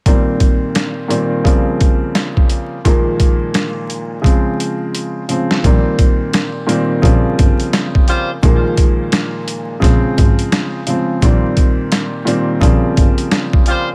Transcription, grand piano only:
X:1
M:4/4
L:1/8
Q:"Swing 16ths" 1/4=86
K:Bbdor
V:1 name="Grand piano" clef=bass
[B,,E,G,B,C]3 [B,,E,G,B,C] [D,F,G,B,C]4 | [B,,E,F,A,B,]4 [D,F,A,C]3 [D,F,A,C] | [B,,E,G,B,C]3 [B,,E,G,B,C] [D,F,G,B,C]4 | [B,,E,F,A,B,]4 [D,F,A,C]3 [D,F,A,C] |
[B,,E,G,B,C]3 [B,,E,G,B,C] [D,F,G,B,C]4 |]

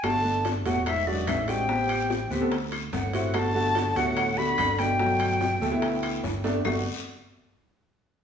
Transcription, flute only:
X:1
M:4/4
L:1/8
Q:1/4=145
K:G
V:1 name="Flute"
a2 z f e d e g- | g3 z3 f2 | a3 f2 b2 g- | g6 z2 |
z8 |]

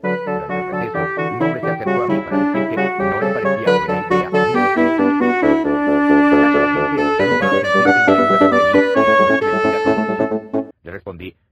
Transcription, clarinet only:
X:1
M:4/4
L:1/8
Q:1/4=134
K:D
V:1 name="Clarinet"
B A F A G F E G | F E D E F G A c | B A F A G E D F | E D6 A |
B c d f e2 d B | c2 A4 z2 |]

